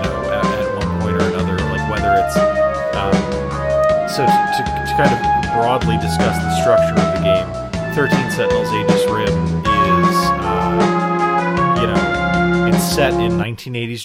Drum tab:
CC |----------|----------|----------|----------|
HH |xxxxxxxxxx|xxxxxxxxxx|xxxxxxxxxx|xxxxxxxxxx|
SD |--o---o---|--o--ooo--|-oo---o-o-|--o-o-o---|
BD |o---o--oo-|o----o-o--|o---o--oo-|o----o-o--|

CC |----------|x---------|----------|
HH |xxxxxxxxxx|-xxxxxxxxx|xxxxxxxxxx|
SD |--ooo-oo--|--o---o-oo|--o--oo---|
BD |o---o--oo-|oo-o------|oo-oo--o--|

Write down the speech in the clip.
know, at, at one point or another, like whether it's, um, so to, to to kind of broadly discuss the structure of the game, Thirteen Sentinels: Aegis Rim is, uh, you know, it's set in 1980s